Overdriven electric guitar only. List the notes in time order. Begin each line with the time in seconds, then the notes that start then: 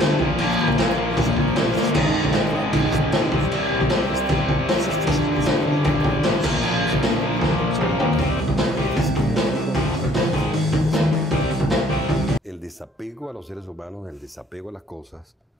0.01 G2 D3 G3
0.21 A#2 F3 A#3
0.40 A#2 F3 A#3
0.79 A#2 F3 A#3
0.98 A#2 F3 A#3
1.17 A#2 F3 A#3
1.57 A#2 F3 A#3
1.76 A#2 F3 A#3
1.95 G#2 D#3 G#3
2.35 G#2 D#3 G#3
2.54 G#2 D#3 G#3
2.74 G#2 D#3 G#3
3.14 G#2 D#3 G#3
3.33 C3 G3 C4
3.52 C3 G3 C4
3.92 C3 G3 C4
4.12 C3 G3 C4
4.31 C3 G3 C4
4.70 C3 G3 C4
4.88 C3 G3 C4
5.08 G2 D3 G3
5.46 G2 D3 G3
5.65 G2 D3 G3
5.84 G2 D3 G3
6.23 G2 D3 G3
6.44 A#2 F3 A#3
6.64 A#2 F3 A#3
7.03 A#2 F3 A#3
7.23 A#2 F3 A#3
7.42 A#2 F3 A#3
7.82 A#2 F3 A#3
8.00 A#2 F3 A#3
8.19 C3 G3 C4
8.38 C3 G3
8.59 C3 G3
8.77 C3 G3 C4
8.97 C3 G3
9.16 C3 G3
9.36 C3 G3
9.56 C3 G3
9.75 F2 C3 F3
9.95 F2 C3
10.14 F2 C3
10.33 G#2 D#3 G#3
10.53 G#2 D#3
10.72 G#2 D#3
10.93 G#2 D#3
11.12 G#2 D#3
11.32 C3 G3 C4
11.50 C3 G3
11.71 C3 G3
11.89 C3 G3 C4
12.10 C3 G3
12.29 C3 G3